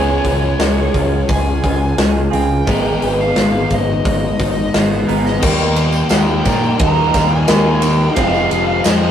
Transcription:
Already playing: C#2 C#3 G#3 C#4 F4 G#4 C#5
0.25 C#2, kick, open hi-hat
0.59 C#2 G#4, snare, open hi-hat
0.94 C#2 F4, kick, open hi-hat
1.28 C#2 G#4 G#5, kick, open hi-hat
1.64 C#2 F4, kick, open hi-hat
1.98 C#2 G#3, snare, open hi-hat
2.30 C#2 C#3 G#3 C4 F4 G#4 G5, open hi-hat
2.67 G#1 G#2 D#3 G#3 B3 D#4 G#4 A#4, kick, open hi-hat
3.02 G#1 B3, open hi-hat
3.21 F5
3.36 G#1, snare, open hi-hat
3.70 G#1 D#4 D#5, kick, open hi-hat
4.05 G#1 D#5, kick, open hi-hat
4.39 G#1 D#4, kick, open hi-hat
4.74 G#1 G#3 D#5, snare, open hi-hat
4.79 B4
5.08 G#1 G#2 D#3 G#3 B3 D#4 A#4, open hi-hat
5.26 snare
5.40 D#2 D#3 G3 A#3 D#4 G4 G5, kick, crash, tambourine
5.57 tambourine
5.75 A#3, ride, tambourine
5.92 tambourine
6.09 D#2 G3 A#3 D#4 G4 G5, snare, ride, tambourine
6.45 A#2 A#3 D#4 G4, kick, ride, tambourine
6.64 tambourine
6.79 D#2 D#3 G3 A#3 D#4 G4 A#5, kick, ride, tambourine
7.12 D#2 D#3 G3 A#3 D#4, kick, snare, ride, tambourine
7.30 G#5
7.47 D#2 D#3 G3 A#3 D#4 G4, snare, ride, tambourine
7.80 D#4 G5, ride, tambourine
8.15 F1 F3 G#3 C4 F5, kick, ride, tambourine
8.19 F4 G#4
8.34 tambourine
8.51 F1 F3, ride, tambourine
8.84 F2 F3 C4 F4 D#5, snare, ride, tambourine
8.89 G#4

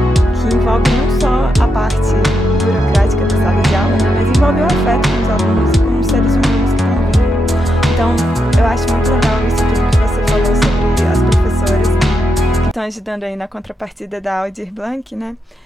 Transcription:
Already playing: G#3 B3 E4 F#4 G#4
0.00 B1
0.16 E1, kick, closed hi-hat
0.33 E1
0.51 E1 F#4, closed hi-hat
0.68 E1
0.86 D1, snare, clap, closed hi-hat
1.03 E1
1.20 E1 G#3 B3 E4 G#4, closed hi-hat
1.38 E1
1.55 F#1 F#3 A3 C#4 E4 F#4 A4 G#5, kick, closed hi-hat
1.73 F#1
1.90 F#1, closed hi-hat
2.08 F#1
2.25 F#1, snare, clap, closed hi-hat
2.43 F#1
2.60 F#2, closed hi-hat
2.77 C#2
2.95 F#1 G#4, kick, closed hi-hat
3.12 F#1
3.30 F#1, closed hi-hat
3.47 F#1
3.65 E1, snare, clap, closed hi-hat
3.82 F#1
3.99 F#1 A3 C#4 E4 F#4, closed hi-hat
4.17 F#1
4.34 F#1 A3 C#4 E4 F#4, kick, closed hi-hat
4.52 F#1
4.69 F#1, snare, closed hi-hat
4.87 F#1
5.04 F#1, snare, clap, closed hi-hat
5.22 F#1
5.39 F#2 E4, closed hi-hat
5.56 C#2
5.74 F#1, kick, closed hi-hat
5.91 F#1
6.09 F#1 C#4, closed hi-hat
6.26 F#1
6.44 F#1, snare, clap, closed hi-hat
6.61 F#1
6.79 F#2, closed hi-hat
6.96 E1
7.13 E1 G#3 B3 E4 G#4 B4, kick, closed hi-hat, shaker
7.31 E1
7.48 E1, closed hi-hat, shaker
7.66 E1, shaker
7.83 E1, snare, clap, closed hi-hat, shaker
8.01 E1
8.18 E2, closed hi-hat, shaker
8.36 B1, shaker
8.53 E1 G#4, kick, closed hi-hat, shaker
8.71 E1
8.88 E1, closed hi-hat, shaker
9.05 E1, shaker
9.23 D1, snare, clap, closed hi-hat, shaker
9.40 E1
9.58 E1 G#3 B3 E4 G#4, closed hi-hat, shaker
9.75 E1, shaker
9.92 E1 G#3 B3 E4 G#4, kick, closed hi-hat, shaker
10.10 E1
10.27 E1, snare, closed hi-hat, shaker
10.45 E1, shaker
10.62 E1, snare, clap, closed hi-hat, shaker
10.80 E1
10.97 E2 F#4, closed hi-hat, shaker
11.15 B1, shaker
11.32 E1, kick, closed hi-hat, shaker
11.49 E1
11.67 E1 F#4, closed hi-hat, shaker
11.84 E1, shaker
12.02 D1, snare, clap, closed hi-hat, shaker
12.19 E1
12.37 E1 G#3 B3 E4 G#4, closed hi-hat, shaker
12.54 E1, shaker

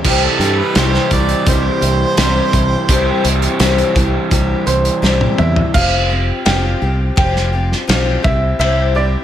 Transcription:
0.04 C2 C3 E3 G3 C4 E4 G4, kick, crash
0.23 A4
0.39 G2 E4 G4, snare, closed hi-hat
0.44 C4
0.59 B4
0.75 C2 C3 G3 C4 E4 G4 C5, snare, closed hi-hat
0.94 snare
1.11 C2 C4 E4 G4 D5, kick, closed hi-hat
1.29 closed hi-hat
1.46 C2 G3 C4 E4 G4 C5, kick, closed hi-hat
1.81 C2 C4 E4 G4, closed hi-hat
2.17 C2 C3 G3 C4 E4 G4, snare, closed hi-hat
2.53 C2 C4 E4 G4, kick, closed hi-hat
2.88 C2 C3 E3 G3 C4 E4 G4, kick, closed hi-hat
3.24 C2 C4 E4 G4, closed hi-hat
3.42 closed hi-hat
3.59 C2 C3 G3 C4 E4 G4, snare, closed hi-hat
3.78 closed hi-hat
3.95 C2 C4 E4 G4, kick, closed hi-hat
4.31 C2 G3 C4 E4 G4, kick, closed hi-hat
4.66 C2 C4 E4 G4 C5, closed hi-hat
4.85 closed hi-hat
5.02 C2 C3 G3 C4 E4 G4, snare
5.21 high tom
5.38 E2 C4 E4 G4 E5, mid tom
5.56 floor tom
5.74 F1 F3 C4 F4 G4 F5, kick, crash
6.09 C4 F4 G4
6.45 F1 F3 C4 F4 G4 G5, snare, ride bell
6.82 C2 C4 F4 G4
7.16 F1 F3 C4 F4 G4 G5, kick, ride bell
7.36 snare
7.53 C4 F4 G4
7.72 snare
7.88 B1 F3 C4 F4 G4, snare, ride bell
8.23 C2 C4 E4 G4 E5, kick
8.59 C2 C3 G3 C4 E4 G4 E5, ride bell
8.95 C4 E4 G4 D5

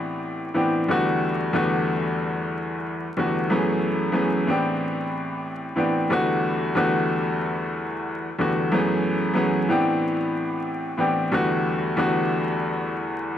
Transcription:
Already playing: A2 E3 B3 C4 D4 G4
0.54 A2 E3 B3 C4 D4 G4
0.88 E2 D3 G3 A3 B3 F#4
1.53 E2 D3 G3 A3 B3 F#4
3.17 E2 D3 G3 A3 B3 F#4
3.50 F#2 E3 A3 B3 C#4 G#4
4.12 F#2 E3 A3 B3 C#4 G#4
4.47 A2 E3 B3 C4 D4 G4
5.76 A2 E3 B3 C4 D4 G4
6.10 E2 D3 G3 A3 B3 F#4
6.75 E2 D3 G3 A3 B3 F#4
8.39 E2 D3 G3 A3 B3 F#4
8.72 F#2 E3 A3 B3 C#4 G#4
9.34 F#2 E3 A3 B3 C#4 G#4
9.69 A2 E3 B3 C4 D4 G4
10.97 A2 E3 B3 C4 D4 G4
11.32 E2 D3 G3 A3 B3 F#4
11.97 E2 D3 G3 A3 B3 F#4

